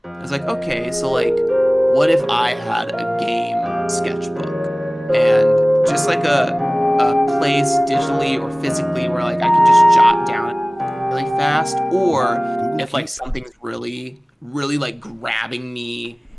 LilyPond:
<<
  \new Staff \with { instrumentName = "Flute" } { \time 3/4 \key f \minor \tempo 4 = 84 r8 ees''4 bes'8 c''4 | des''4 f''4. r8 | des''4 c''4 f''4 | g''4 f''4. r8 |
ees''4 bes''4 aes''4 | g''2 f''4 | }
  \new Staff \with { instrumentName = "Harp" } { \time 3/4 \key f \minor f,4 aes4 <g' bes'>4 | bes,,4 <f' bes'>4 <f, aes c' f' g'>4 | ees,4 <f' aes'>4 <bes,, c' d' f' aes'>4 | des,4 <f' g'>4 <ees, g des' f' bes'>4 |
f,4 aes4 <f' g'>4 | c,4 bes4 <f' g'>4 | }
>>